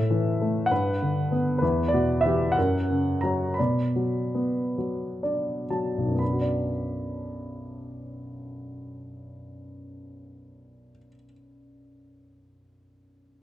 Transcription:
0.00 0.69 A2 soft
0.00 0.67 A4 soft
0.00 0.72 E5 medium
0.10 0.69 E3 soft
0.41 0.70 A3 soft
0.66 1.33 F#5 medium
0.71 1.60 G2 soft
0.71 1.36 B4 medium
1.02 1.61 D3 soft
1.32 1.62 B3 soft
1.58 2.54 E2 soft
1.58 1.92 B4 medium
1.64 1.92 E4 soft
1.88 2.20 D5 medium
1.94 2.55 B2 soft
1.94 2.23 F#4 soft
2.21 2.56 E5 medium
2.25 2.56 E3 soft
2.25 2.56 G4 soft
2.52 3.23 F#5 medium
2.56 3.56 F#2 soft
2.56 3.20 A#4 soft
2.90 3.57 C#3 soft
3.21 3.57 F#3 soft
3.21 3.59 A#5 medium
3.25 3.57 C#5 soft
3.54 5.65 B5 soft
3.59 6.18 B2 soft
3.59 5.22 D5 soft
3.96 4.77 F#3 soft
4.35 6.14 B3 soft
4.78 5.69 F#3 soft
5.23 6.19 D4 soft
5.23 5.68 D5 soft
5.70 6.20 F#3 soft
5.70 6.18 A5 soft
5.98 10.89 B1 soft
6.07 10.98 F#2 soft
6.15 11.07 B3 soft
6.15 11.10 B5 soft
6.24 11.15 D4 soft
6.33 11.24 F#4 soft
6.41 11.33 D5 soft

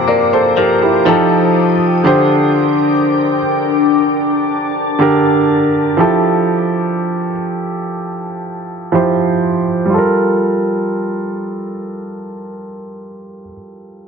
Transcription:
0.00 1.08 C3 medium
0.00 1.16 C3 medium
0.00 0.57 F3 medium
0.00 1.09 A#3 medium
0.00 1.08 D4 medium
0.00 1.17 D4 medium
0.00 0.58 G4 loud
0.00 1.02 C5 medium
0.00 1.02 A#5 medium
0.00 1.02 D6 medium
0.08 1.16 A#3 medium
0.08 0.32 A#4 medium
0.08 0.31 D5 medium
0.33 0.56 A4 medium
0.33 0.56 C5 medium
0.57 1.06 F3 medium
0.57 0.81 G4 medium
0.57 0.81 A#4 medium
0.82 1.29 E4 soft
0.82 1.06 G4 medium
1.05 1.71 F3 medium
1.05 2.64 F3 medium
1.05 1.72 D#4 medium
1.05 1.72 G4 medium
1.05 2.04 A4 medium
1.05 1.73 A4 loud
1.05 3.98 G5 medium
1.05 2.04 D#6 medium
2.04 3.36 D3 medium
2.04 3.36 D4 medium
2.04 5.94 D4 medium
2.04 3.37 G4 medium
2.04 5.94 A#4 medium
2.04 3.37 C5 loud
2.04 5.94 D6 medium
4.02 5.96 A5 medium
4.99 5.65 D3 medium
4.99 5.65 D4 medium
4.99 5.66 G4 medium
4.99 5.66 A#4 loud
5.97 7.29 F3 medium
5.97 7.30 E4 medium
5.97 7.30 G4 medium
5.97 7.31 A4 medium
8.92 9.58 F3 medium
8.92 9.59 E4 medium
8.92 9.59 G4 medium
8.92 9.60 C5 medium
9.85 13.39 G3 medium
9.90 13.43 F4 medium
9.94 13.47 A4 medium
9.98 13.51 A#4 medium

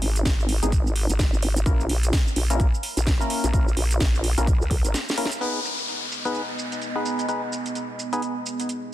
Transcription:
0.02 0.24 G#1 medium
0.02 open hi-hat loud
0.16 closed hi-hat medium
0.16 shaker medium
0.25 0.60 G#1 medium
0.25 kick loud
0.25 snare loud
0.25 closed hi-hat soft
0.25 shaker medium
0.40 shaker soft
0.49 open hi-hat loud
0.63 1.07 G#1 medium
0.63 0.72 G#3 medium
0.63 0.72 B3 medium
0.63 0.72 D#4 medium
0.63 0.72 G#4 medium
0.63 closed hi-hat medium
0.63 shaker medium
0.72 kick loud
0.72 closed hi-hat medium
0.72 shaker medium
0.87 shaker soft
0.96 open hi-hat loud
1.09 1.31 G#1 loud
1.09 closed hi-hat medium
1.09 shaker medium
1.19 kick loud
1.19 snare loud
1.19 closed hi-hat medium
1.19 shaker medium
1.33 1.65 G#1 medium
1.33 shaker soft
1.42 open hi-hat loud
1.56 closed hi-hat medium
1.56 shaker medium
1.66 1.88 A#1 medium
1.66 1.85 A#3 medium
1.66 1.85 C#4 medium
1.66 1.85 E4 medium
1.66 1.85 A#4 medium
1.66 kick loud
1.66 closed hi-hat medium
1.66 shaker medium
1.81 shaker soft
1.89 2.11 A#1 loud
1.89 open hi-hat loud
2.03 closed hi-hat medium
2.03 shaker medium
2.13 kick loud
2.13 snare loud
2.13 closed hi-hat medium
2.13 shaker medium
2.27 shaker soft
2.36 2.71 A#1 loud
2.36 open hi-hat loud
2.50 2.67 A#3 medium
2.50 2.67 C#4 medium
2.50 2.67 E4 medium
2.50 2.67 A#4 loud
2.50 closed hi-hat medium
2.50 shaker medium
2.60 kick loud
2.60 closed hi-hat medium
2.60 shaker medium
2.74 shaker soft
2.83 open hi-hat medium
2.97 3.18 A#1 loud
2.97 closed hi-hat medium
2.97 shaker medium
3.07 kick loud
3.07 snare loud
3.07 closed hi-hat medium
3.07 shaker medium
3.20 3.51 A#3 medium
3.20 3.51 C#4 medium
3.20 3.51 E4 medium
3.20 3.51 A#4 loud
3.20 shaker soft
3.30 open hi-hat loud
3.44 3.75 A#1 loud
3.44 closed hi-hat medium
3.44 shaker medium
3.53 3.66 A#3 medium
3.53 3.66 C#4 medium
3.53 3.66 E4 medium
3.53 3.66 A#4 medium
3.53 kick loud
3.53 closed hi-hat medium
3.53 shaker medium
3.68 shaker soft
3.77 3.99 A#1 medium
3.77 open hi-hat loud
3.91 closed hi-hat medium
3.91 shaker medium
4.00 4.36 A#1 loud
4.00 kick loud
4.00 snare loud
4.00 closed hi-hat medium
4.00 shaker medium
4.15 shaker soft
4.24 open hi-hat loud
4.38 4.59 A#1 loud
4.38 4.47 A#3 medium
4.38 4.47 C#4 medium
4.38 4.47 E4 medium
4.38 4.47 A#4 loud
4.38 closed hi-hat medium
4.38 shaker medium
4.47 kick loud
4.47 closed hi-hat medium
4.47 shaker medium
4.61 4.82 C#2 loud
4.61 shaker soft
4.71 kick medium
4.71 open hi-hat medium
4.85 4.94 G#1 medium
4.85 closed hi-hat medium
4.85 shaker medium
4.94 snare medium
4.94 closed hi-hat medium
4.94 shaker medium
5.09 snare medium
5.09 shaker soft
5.18 5.31 A#3 medium
5.18 5.31 C#4 medium
5.18 5.31 E4 medium
5.18 5.31 A#4 loud
5.18 open hi-hat loud
5.25 snare loud
5.32 closed hi-hat medium
5.32 shaker medium
5.41 8.94 B3 medium
5.41 5.60 B3 medium
5.41 5.60 D#4 medium
5.41 5.60 G#4 medium
5.41 8.94 G#4 medium
5.41 5.60 B4 medium
5.41 8.94 D#5 medium
5.41 closed hi-hat soft
5.41 crash medium
5.41 downlifter medium
5.41 shaker soft
5.65 shaker medium
5.78 closed hi-hat medium
5.78 shaker soft
5.88 closed hi-hat soft
5.88 shaker soft
6.12 shaker medium
6.25 6.42 B3 medium
6.25 6.42 D#4 medium
6.25 6.42 G#4 medium
6.25 6.42 B4 medium
6.25 closed hi-hat medium
6.25 shaker soft
6.35 closed hi-hat medium
6.35 shaker soft
6.59 shaker medium
6.72 closed hi-hat medium
6.72 shaker soft
6.82 closed hi-hat soft
6.82 shaker soft
6.95 7.26 B3 medium
6.95 7.26 D#4 medium
6.95 7.26 G#4 medium
6.95 7.26 B4 loud
7.06 shaker medium
7.19 closed hi-hat medium
7.19 shaker soft
7.28 7.41 B3 medium
7.28 7.41 D#4 medium
7.28 7.41 G#4 medium
7.28 7.41 B4 medium
7.28 closed hi-hat medium
7.28 shaker soft
7.53 shaker medium
7.66 closed hi-hat medium
7.66 shaker soft
7.75 closed hi-hat soft
7.75 shaker soft
7.99 shaker medium
8.13 8.22 B3 medium
8.13 8.22 D#4 medium
8.13 8.22 G#4 medium
8.13 8.22 B4 medium
8.13 closed hi-hat medium
8.13 shaker soft
8.22 closed hi-hat soft
8.22 shaker soft
8.46 shaker medium
8.60 closed hi-hat medium
8.60 shaker soft
8.69 closed hi-hat soft
8.69 shaker soft

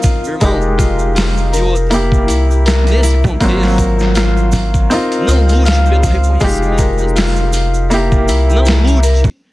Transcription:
0.00 0.34 C4 medium
0.00 0.35 D#4 medium
0.00 0.36 F4 medium
0.00 0.77 F4 medium
0.00 0.40 A#4 medium
0.00 kick medium
0.00 open hi-hat medium
0.00 shaker medium
0.24 shaker soft
0.40 2.30 F1 loud
0.40 1.84 G#3 medium
0.40 1.85 D#4 medium
0.40 1.52 A#4 medium
0.40 kick loud
0.40 open hi-hat medium
0.40 shaker soft
0.45 1.86 G4 medium
0.61 shaker soft
0.78 1.14 F4 medium
0.78 kick medium
0.78 open hi-hat medium
0.78 shaker medium
0.99 shaker soft
1.15 1.96 F4 medium
1.15 snare loud
1.15 open hi-hat medium
1.15 shaker medium
1.37 shaker soft
1.52 2.65 A#4 medium
1.52 open hi-hat medium
1.52 shaker medium
1.75 shaker soft
1.90 3.34 A#3 medium
1.90 2.28 E4 medium
1.90 3.35 E4 medium
1.90 3.36 G4 medium
1.90 open hi-hat medium
1.90 shaker medium
2.12 kick medium
2.12 shaker soft
2.28 3.38 C2 medium
2.28 3.03 E4 medium
2.28 open hi-hat medium
2.28 shaker medium
2.51 shaker soft
2.65 3.77 A#4 medium
2.65 snare loud
2.65 open hi-hat medium
2.65 shaker soft
2.87 closed hi-hat soft
2.87 shaker soft
3.03 3.46 E4 medium
3.03 open hi-hat medium
3.03 shaker medium
3.24 kick medium
3.24 low conga medium
3.24 shaker soft
3.40 4.88 G#1 medium
3.40 4.86 F#3 medium
3.40 4.84 A#3 medium
3.40 4.85 C4 medium
3.40 4.15 F4 medium
3.40 kick loud
3.40 open hi-hat medium
3.40 shaker medium
3.63 snare soft
3.63 shaker soft
3.78 4.90 A#4 medium
3.78 kick medium
3.78 open hi-hat medium
3.78 shaker medium
3.99 snare soft
3.99 shaker soft
4.15 4.52 F4 loud
4.15 snare loud
4.15 open hi-hat medium
4.15 shaker soft
4.37 shaker soft
4.52 5.27 F4 medium
4.52 open hi-hat medium
4.52 low conga medium
4.52 shaker medium
4.74 kick medium
4.74 shaker soft
4.90 6.34 C4 medium
4.90 6.35 D#4 medium
4.90 6.36 F4 medium
4.90 6.78 A#4 medium
4.90 open hi-hat medium
4.90 shaker soft
5.12 closed hi-hat soft
5.12 shaker soft
5.28 6.37 C#2 medium
5.28 6.40 F4 medium
5.28 open hi-hat medium
5.28 shaker medium
5.49 closed hi-hat soft
5.49 shaker soft
5.65 6.02 F5 loud
5.65 snare loud
5.65 open hi-hat medium
5.65 shaker soft
5.86 7.84 C5 medium
5.86 shaker soft
6.03 7.69 F5 medium
6.03 kick medium
6.03 open hi-hat medium
6.03 shaker medium
6.23 shaker soft
6.40 8.30 F1 loud
6.40 7.84 G#3 medium
6.40 7.85 D#4 medium
6.40 7.15 F4 medium
6.40 7.86 G4 medium
6.40 kick loud
6.40 open hi-hat medium
6.40 shaker soft
6.63 shaker soft
6.78 7.91 A#4 medium
6.78 kick medium
6.78 open hi-hat medium
6.78 shaker medium
6.98 shaker soft
7.15 7.53 F4 medium
7.15 snare loud
7.15 open hi-hat medium
7.15 shaker medium
7.36 shaker soft
7.53 8.34 F4 medium
7.53 open hi-hat medium
7.53 shaker medium
7.74 shaker soft
7.90 9.30 A#3 medium
7.90 9.30 E4 medium
7.90 9.30 G4 medium
7.90 9.02 A#4 medium
7.90 open hi-hat medium
7.90 shaker soft
8.12 kick medium
8.12 shaker soft
8.28 9.30 C2 medium
8.28 8.65 E4 loud
8.28 open hi-hat medium
8.28 shaker medium
8.50 shaker soft
8.65 9.30 E4 medium
8.65 snare loud
8.65 open hi-hat medium
8.65 shaker soft
8.87 closed hi-hat soft
8.87 shaker soft
9.03 9.30 A#4 medium
9.03 open hi-hat medium
9.03 shaker medium
9.24 kick medium
9.24 low conga medium
9.24 shaker soft

